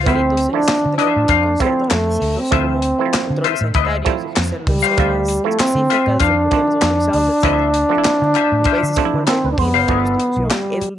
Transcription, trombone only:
0.06 0.55 C4 loud
0.53 0.97 D4 loud
0.98 1.63 D4 loud
1.61 1.93 C4 loud
1.91 2.41 A3 medium
2.39 3.61 C4 medium
4.69 5.48 G3 loud
5.47 5.60 A3 loud
5.60 6.23 C4 loud
6.21 9.26 D4 loud
9.27 9.49 C4 loud
9.53 9.60 D4 medium
9.58 10.52 B3 loud
10.50 10.89 G3 medium

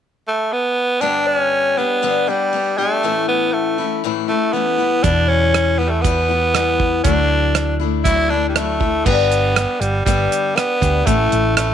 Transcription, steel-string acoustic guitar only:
1.01 1.77 G2 medium
1.01 1.77 D3 medium
1.01 1.77 G3 medium
1.01 1.77 B3 medium
1.01 1.76 G4 medium
1.77 2.02 G3 soft
1.77 2.02 B3 soft
1.77 2.03 D4 soft
1.77 2.02 G4 soft
2.02 2.27 G2 medium
2.02 2.28 D3 medium
2.02 2.28 G3 medium
2.02 2.28 B3 medium
2.02 2.27 D4 medium
2.02 2.26 G4 medium
2.27 2.52 G3 soft
2.27 2.53 B3 soft
2.27 2.53 D4 soft
2.27 2.52 G4 soft
2.53 2.78 G3 medium
2.53 2.78 B3 medium
2.53 2.78 D4 medium
2.53 2.77 G4 medium
2.78 3.04 G3 soft
2.78 3.04 B3 soft
2.78 3.04 D4 soft
2.78 3.03 G4 soft
3.03 3.78 A2 medium
3.03 4.04 E3 medium
3.03 3.79 A3 medium
3.03 3.78 C#4 medium
3.03 3.78 E4 medium
3.78 4.04 A3 soft
3.78 4.04 C#4 soft
3.78 4.03 E4 soft
4.04 4.29 A2 medium
4.04 4.29 E3 medium
4.04 4.29 A3 medium
4.04 4.29 C#4 medium
4.04 4.27 E4 medium
4.28 4.53 A3 soft
4.28 4.54 C#4 soft
4.28 4.53 E4 soft
4.53 4.78 E3 medium
4.53 4.79 A3 medium
4.53 4.79 C#4 medium
4.53 4.77 E4 medium
4.78 5.04 E3 soft
4.78 5.04 G3 soft
4.78 5.04 B3 soft
4.78 5.03 E4 soft
5.03 5.79 E2 medium
5.03 5.79 B2 medium
5.03 5.81 E3 medium
5.03 5.80 G3 medium
5.03 5.79 B3 medium
5.03 5.78 E4 medium
5.79 6.04 E3 soft
5.79 6.04 G3 soft
5.79 6.05 B3 soft
5.79 6.04 E4 soft
6.04 6.29 E2 medium
6.04 6.29 B2 medium
6.04 6.30 E3 medium
6.04 6.30 G3 medium
6.04 6.29 B3 medium
6.04 6.27 E4 medium
6.29 6.53 E3 soft
6.29 6.54 G3 soft
6.29 6.55 B3 soft
6.29 6.54 E4 soft
6.54 7.04 E3 medium
6.54 7.05 G3 medium
6.54 7.06 B3 medium
6.54 7.06 E4 medium
7.05 7.80 D3 medium
7.05 7.80 F#3 medium
7.05 7.81 A3 medium
7.05 7.80 D4 medium
7.05 7.78 E4 medium
7.80 8.05 A3 soft
7.80 8.06 D4 soft
7.80 8.05 E4 medium
8.05 8.30 D3 medium
8.05 8.31 F#3 medium
8.05 8.31 A3 medium
8.05 8.31 D4 medium
8.05 8.29 E4 medium
8.30 8.56 A3 soft
8.30 8.56 D4 soft
8.30 8.55 E4 medium
8.56 8.81 F#3 medium
8.56 8.81 A3 medium
8.56 8.81 D4 medium
8.56 8.79 E4 medium
8.80 9.07 A3 soft
8.80 9.06 D4 soft
8.80 9.05 E4 soft
9.06 9.56 G2 medium
9.06 9.56 D3 medium
9.06 9.54 G3 medium
9.06 9.55 B3 medium
9.06 9.57 D4 medium
9.06 9.57 G4 medium
9.55 10.06 G3 medium
9.55 10.06 B3 medium
9.55 10.07 D4 medium
9.55 10.07 G4 medium
10.06 10.56 G2 medium
10.06 10.57 D3 medium
10.06 10.55 G3 medium
10.06 10.56 B3 medium
10.06 10.57 D4 medium
10.06 10.57 G4 medium
10.56 10.81 G3 medium
10.56 10.82 B3 medium
10.56 10.82 D4 medium
10.56 10.80 G4 medium
10.81 11.07 G3 soft
10.81 11.07 B3 soft
10.81 11.07 D4 soft
10.81 11.06 G4 soft
11.06 11.32 A2 medium
11.06 11.32 E3 medium
11.06 11.32 A3 medium
11.06 11.32 C#4 medium
11.06 11.31 E4 medium
11.32 11.57 A3 soft
11.32 11.58 C#4 soft
11.32 11.57 E4 soft
11.57 11.74 E3 medium
11.57 11.74 A3 medium
11.57 11.74 C#4 medium
11.57 11.74 E4 medium

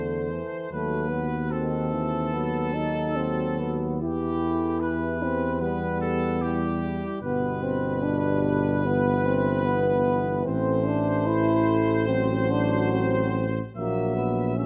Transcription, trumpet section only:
0.00 0.71 C5 soft
0.73 1.52 B4 soft
1.52 3.84 A4 soft
4.01 4.80 G4 soft
4.81 5.59 B4 soft
5.61 6.02 B4 soft
6.01 6.42 A4 medium
6.42 7.22 G4 soft
7.21 10.42 B4 soft
10.47 13.60 C5 medium
13.77 14.55 E5 medium
14.59 14.65 E5 soft

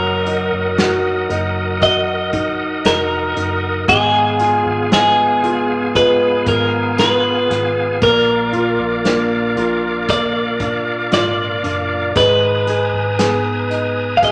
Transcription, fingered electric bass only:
0.00 0.48 F#1 loud
0.53 1.26 F#1 medium
1.30 2.81 F#1 loud
2.85 3.33 F1 medium
3.37 3.85 F#1 medium
3.89 4.62 G#1 loud
4.66 6.43 G#1 medium
6.46 7.46 G#1 loud
7.50 7.98 G#1 medium
8.02 8.75 A#1 medium
8.80 9.53 A#1 medium
9.57 11.08 A#1 medium
11.12 11.60 G#1 medium
11.64 12.12 F#1 medium
12.16 12.89 G#1 loud
12.93 14.31 G#1 medium

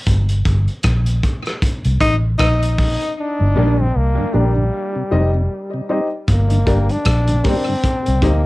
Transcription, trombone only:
3.19 3.82 D4 medium
3.81 3.98 C4 medium
3.97 4.37 A#3 medium
4.36 5.90 G3 medium
6.30 6.93 A#3 medium
6.91 7.49 D4 loud
7.47 8.27 C4 medium
8.25 8.45 A#3 medium

